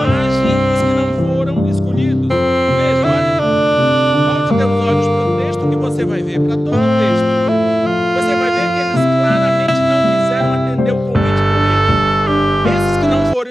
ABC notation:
X:1
M:6/8
L:1/8
Q:3/8=54
K:F
V:1 name="Tenor saxophone"
C4 z2 | C2 E D3 | B,4 z2 | C2 E F3 |
E2 E3 z | A3 G F E |]
V:2 name="Upright piano" clef=bass
C,, G,, C, E, G,, C, | F,, C, D, A, C, D, | G,, D, F, D, F, D, | A,, F, A, F, A, F, |
C, G, C, G, [C,g] [G,c] | G, D G, D G, D |]
V:3 name="Grand piano" clef=bass
z6 | z6 | z6 | z6 |
z6 | G,,,2 G,,,4 |]